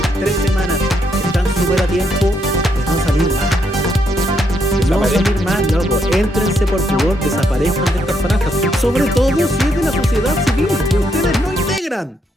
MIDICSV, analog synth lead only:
0, 0, Header, 1, 2, 480
1, 0, Start_track
1, 0, Tempo, 434783
1, 523, Time_signature, 4, 2, 24, 8
1, 13006, End_track
2, 0, Start_track
2, 0, Title_t, "Analog synth lead"
2, 0, Program_c, 0, 81
2, 44, Note_on_c, 0, 62, 65
2, 109, Note_off_c, 0, 62, 0
2, 164, Note_on_c, 0, 62, 65
2, 229, Note_off_c, 0, 62, 0
2, 284, Note_on_c, 0, 68, 91
2, 349, Note_off_c, 0, 68, 0
2, 404, Note_on_c, 0, 62, 65
2, 469, Note_off_c, 0, 62, 0
2, 524, Note_on_c, 0, 74, 102
2, 589, Note_off_c, 0, 74, 0
2, 644, Note_on_c, 0, 67, 66
2, 709, Note_off_c, 0, 67, 0
2, 764, Note_on_c, 0, 67, 66
2, 829, Note_off_c, 0, 67, 0
2, 884, Note_on_c, 0, 72, 96
2, 949, Note_off_c, 0, 72, 0
2, 1004, Note_on_c, 0, 67, 64
2, 1069, Note_off_c, 0, 67, 0
2, 1124, Note_on_c, 0, 67, 65
2, 1189, Note_off_c, 0, 67, 0
2, 1244, Note_on_c, 0, 74, 98
2, 1309, Note_off_c, 0, 74, 0
2, 1364, Note_on_c, 0, 67, 64
2, 1429, Note_off_c, 0, 67, 0
2, 1484, Note_on_c, 0, 67, 68
2, 1549, Note_off_c, 0, 67, 0
2, 1604, Note_on_c, 0, 70, 97
2, 1669, Note_off_c, 0, 70, 0
2, 1723, Note_on_c, 0, 67, 65
2, 1789, Note_off_c, 0, 67, 0
2, 1844, Note_on_c, 0, 67, 63
2, 1909, Note_off_c, 0, 67, 0
2, 1964, Note_on_c, 0, 72, 95
2, 2029, Note_off_c, 0, 72, 0
2, 2084, Note_on_c, 0, 67, 65
2, 2149, Note_off_c, 0, 67, 0
2, 2204, Note_on_c, 0, 67, 64
2, 2269, Note_off_c, 0, 67, 0
2, 2324, Note_on_c, 0, 74, 95
2, 2389, Note_off_c, 0, 74, 0
2, 2443, Note_on_c, 0, 67, 66
2, 2509, Note_off_c, 0, 67, 0
2, 2564, Note_on_c, 0, 67, 65
2, 2629, Note_off_c, 0, 67, 0
2, 2684, Note_on_c, 0, 74, 93
2, 2749, Note_off_c, 0, 74, 0
2, 2803, Note_on_c, 0, 67, 67
2, 2869, Note_off_c, 0, 67, 0
2, 2924, Note_on_c, 0, 67, 65
2, 2989, Note_off_c, 0, 67, 0
2, 3164, Note_on_c, 0, 67, 65
2, 3229, Note_off_c, 0, 67, 0
2, 3284, Note_on_c, 0, 67, 65
2, 3349, Note_off_c, 0, 67, 0
2, 3404, Note_on_c, 0, 74, 97
2, 3469, Note_off_c, 0, 74, 0
2, 3524, Note_on_c, 0, 67, 67
2, 3589, Note_off_c, 0, 67, 0
2, 3644, Note_on_c, 0, 67, 66
2, 3709, Note_off_c, 0, 67, 0
2, 3763, Note_on_c, 0, 77, 93
2, 3829, Note_off_c, 0, 77, 0
2, 3884, Note_on_c, 0, 67, 66
2, 3949, Note_off_c, 0, 67, 0
2, 4004, Note_on_c, 0, 67, 65
2, 4069, Note_off_c, 0, 67, 0
2, 4123, Note_on_c, 0, 79, 90
2, 4189, Note_off_c, 0, 79, 0
2, 4244, Note_on_c, 0, 67, 67
2, 4309, Note_off_c, 0, 67, 0
2, 4364, Note_on_c, 0, 67, 103
2, 4429, Note_off_c, 0, 67, 0
2, 4484, Note_on_c, 0, 55, 63
2, 4549, Note_off_c, 0, 55, 0
2, 4603, Note_on_c, 0, 55, 64
2, 4669, Note_off_c, 0, 55, 0
2, 4724, Note_on_c, 0, 65, 99
2, 4789, Note_off_c, 0, 65, 0
2, 4844, Note_on_c, 0, 55, 65
2, 4909, Note_off_c, 0, 55, 0
2, 4964, Note_on_c, 0, 55, 64
2, 5029, Note_off_c, 0, 55, 0
2, 5084, Note_on_c, 0, 67, 97
2, 5149, Note_off_c, 0, 67, 0
2, 5204, Note_on_c, 0, 55, 64
2, 5269, Note_off_c, 0, 55, 0
2, 5323, Note_on_c, 0, 55, 67
2, 5389, Note_off_c, 0, 55, 0
2, 5444, Note_on_c, 0, 62, 99
2, 5509, Note_off_c, 0, 62, 0
2, 5564, Note_on_c, 0, 55, 65
2, 5629, Note_off_c, 0, 55, 0
2, 5683, Note_on_c, 0, 55, 64
2, 5749, Note_off_c, 0, 55, 0
2, 5803, Note_on_c, 0, 65, 95
2, 5869, Note_off_c, 0, 65, 0
2, 5923, Note_on_c, 0, 55, 63
2, 5989, Note_off_c, 0, 55, 0
2, 6043, Note_on_c, 0, 55, 63
2, 6109, Note_off_c, 0, 55, 0
2, 6164, Note_on_c, 0, 67, 94
2, 6229, Note_off_c, 0, 67, 0
2, 6284, Note_on_c, 0, 55, 66
2, 6349, Note_off_c, 0, 55, 0
2, 6404, Note_on_c, 0, 55, 64
2, 6469, Note_off_c, 0, 55, 0
2, 6524, Note_on_c, 0, 67, 97
2, 6589, Note_off_c, 0, 67, 0
2, 6644, Note_on_c, 0, 55, 65
2, 6709, Note_off_c, 0, 55, 0
2, 6764, Note_on_c, 0, 55, 65
2, 6829, Note_off_c, 0, 55, 0
2, 7003, Note_on_c, 0, 55, 66
2, 7069, Note_off_c, 0, 55, 0
2, 7123, Note_on_c, 0, 55, 66
2, 7189, Note_off_c, 0, 55, 0
2, 7244, Note_on_c, 0, 67, 99
2, 7309, Note_off_c, 0, 67, 0
2, 7363, Note_on_c, 0, 55, 68
2, 7429, Note_off_c, 0, 55, 0
2, 7483, Note_on_c, 0, 55, 65
2, 7549, Note_off_c, 0, 55, 0
2, 7603, Note_on_c, 0, 67, 93
2, 7669, Note_off_c, 0, 67, 0
2, 7723, Note_on_c, 0, 55, 66
2, 7789, Note_off_c, 0, 55, 0
2, 7843, Note_on_c, 0, 55, 65
2, 7909, Note_off_c, 0, 55, 0
2, 7963, Note_on_c, 0, 72, 90
2, 8029, Note_off_c, 0, 72, 0
2, 8083, Note_on_c, 0, 55, 66
2, 8149, Note_off_c, 0, 55, 0
2, 8203, Note_on_c, 0, 74, 101
2, 8269, Note_off_c, 0, 74, 0
2, 8323, Note_on_c, 0, 67, 64
2, 8389, Note_off_c, 0, 67, 0
2, 8443, Note_on_c, 0, 67, 65
2, 8509, Note_off_c, 0, 67, 0
2, 8563, Note_on_c, 0, 72, 98
2, 8629, Note_off_c, 0, 72, 0
2, 8684, Note_on_c, 0, 67, 63
2, 8749, Note_off_c, 0, 67, 0
2, 8803, Note_on_c, 0, 67, 65
2, 8869, Note_off_c, 0, 67, 0
2, 8924, Note_on_c, 0, 74, 96
2, 8989, Note_off_c, 0, 74, 0
2, 9043, Note_on_c, 0, 67, 64
2, 9109, Note_off_c, 0, 67, 0
2, 9164, Note_on_c, 0, 67, 65
2, 9229, Note_off_c, 0, 67, 0
2, 9283, Note_on_c, 0, 70, 97
2, 9349, Note_off_c, 0, 70, 0
2, 9403, Note_on_c, 0, 67, 68
2, 9469, Note_off_c, 0, 67, 0
2, 9523, Note_on_c, 0, 67, 64
2, 9589, Note_off_c, 0, 67, 0
2, 9643, Note_on_c, 0, 72, 92
2, 9709, Note_off_c, 0, 72, 0
2, 9763, Note_on_c, 0, 67, 66
2, 9829, Note_off_c, 0, 67, 0
2, 9883, Note_on_c, 0, 67, 64
2, 9949, Note_off_c, 0, 67, 0
2, 10003, Note_on_c, 0, 74, 96
2, 10069, Note_off_c, 0, 74, 0
2, 10123, Note_on_c, 0, 67, 64
2, 10189, Note_off_c, 0, 67, 0
2, 10244, Note_on_c, 0, 67, 65
2, 10309, Note_off_c, 0, 67, 0
2, 10364, Note_on_c, 0, 74, 93
2, 10429, Note_off_c, 0, 74, 0
2, 10484, Note_on_c, 0, 67, 69
2, 10549, Note_off_c, 0, 67, 0
2, 10604, Note_on_c, 0, 67, 64
2, 10669, Note_off_c, 0, 67, 0
2, 10843, Note_on_c, 0, 67, 66
2, 10909, Note_off_c, 0, 67, 0
2, 10964, Note_on_c, 0, 67, 65
2, 11029, Note_off_c, 0, 67, 0
2, 11083, Note_on_c, 0, 74, 97
2, 11149, Note_off_c, 0, 74, 0
2, 11204, Note_on_c, 0, 67, 67
2, 11269, Note_off_c, 0, 67, 0
2, 11323, Note_on_c, 0, 67, 67
2, 11389, Note_off_c, 0, 67, 0
2, 11443, Note_on_c, 0, 77, 93
2, 11509, Note_off_c, 0, 77, 0
2, 11563, Note_on_c, 0, 67, 65
2, 11629, Note_off_c, 0, 67, 0
2, 11683, Note_on_c, 0, 67, 65
2, 11749, Note_off_c, 0, 67, 0
2, 11803, Note_on_c, 0, 79, 88
2, 11869, Note_off_c, 0, 79, 0
2, 11923, Note_on_c, 0, 67, 64
2, 11989, Note_off_c, 0, 67, 0
2, 12043, Note_on_c, 0, 72, 101
2, 12109, Note_off_c, 0, 72, 0
2, 12163, Note_on_c, 0, 62, 64
2, 12229, Note_off_c, 0, 62, 0
2, 12283, Note_on_c, 0, 62, 66
2, 12349, Note_off_c, 0, 62, 0
2, 12403, Note_on_c, 0, 70, 97
2, 12469, Note_off_c, 0, 70, 0
2, 12523, Note_on_c, 0, 62, 65
2, 12589, Note_off_c, 0, 62, 0
2, 12643, Note_on_c, 0, 62, 64
2, 12709, Note_off_c, 0, 62, 0
2, 12763, Note_on_c, 0, 72, 93
2, 12829, Note_off_c, 0, 72, 0
2, 12883, Note_on_c, 0, 62, 65
2, 12949, Note_off_c, 0, 62, 0
2, 13006, End_track
0, 0, End_of_file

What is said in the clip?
tres semanas. Están súper a tiempo de no salir más, weón. No salir más, loco. Éntrense por pudor, desaparezcan de estas franjas. Sobre todo si es de la sociedad civil, que ustedes no integran.